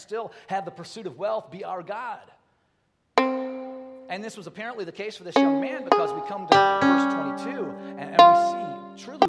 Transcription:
Already playing: shamisen C4
3.18 shamisen C4
5.36 shamisen C#4
5.66 shamisen C4
5.92 shamisen G#4
6.52 koto G3, shamisen G4
6.81 koto C#4
7.11 shamisen G#4
7.24 shamisen G4
7.44 shamisen G#4
7.56 shamisen G4
8.19 shamisen F4
9.22 shamisen G4

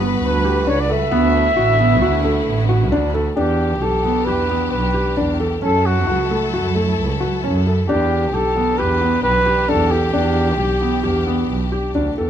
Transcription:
Already playing: double bass G1, string section G3 F#4 B4
0.00 felt piano B3
0.21 double bass D2, flugelhorn B4
0.44 felt piano G4
0.65 double bass C#2, felt piano D4, flugelhorn C#5
0.80 flugelhorn D5
0.89 felt piano A4, flugelhorn E5
1.11 double bass D2, string section D3 B3 E4, felt piano B3
1.57 double bass A1, felt piano F#4
1.80 felt piano B3
2.02 double bass D2, felt piano F#4
2.24 felt piano A3
2.47 double bass A1
2.69 felt piano F#4
2.92 double bass D2, felt piano D4
3.14 felt piano A4
3.36 double bass E2, string section E3 D4 G4, felt piano D4, flugelhorn G4
3.81 double bass B1, felt piano G4, flugelhorn A4
4.04 felt piano B3
4.25 double bass E2, felt piano G4, flugelhorn B4
4.50 felt piano B3
4.72 double bass B1, flugelhorn B4
4.94 felt piano G4
5.17 double bass E2, felt piano D4
5.40 felt piano A4
5.60 double bass F#2, string section F#3 E4 A4, felt piano C#4, flugelhorn A4
5.86 flugelhorn F#4
6.07 double bass C#2, felt piano F#4
6.31 felt piano A3
6.53 double bass F#2, felt piano F#4
6.75 felt piano A3
6.98 double bass C#2
7.20 felt piano F#4
7.43 double bass F#2, felt piano C#4
7.67 felt piano A4
7.87 double bass E2, string section E3 D4 G4, felt piano D4, flugelhorn G4
8.33 double bass B1, felt piano G4, flugelhorn A4
8.56 felt piano B3
8.78 double bass E2, felt piano G4, flugelhorn B4
9.01 felt piano B3
9.23 double bass B1, flugelhorn B4
9.46 felt piano G4
9.68 double bass E2, felt piano D4, flugelhorn A4
9.90 flugelhorn G4, felt piano A4
10.13 double bass E2, felt piano D4
10.58 double bass B1, felt piano G4
10.82 felt piano B3
11.04 double bass E2, felt piano G4
11.27 felt piano B3
11.49 double bass B1
11.72 felt piano G4
11.94 double bass D2, felt piano D4
12.16 double bass E2, felt piano A4

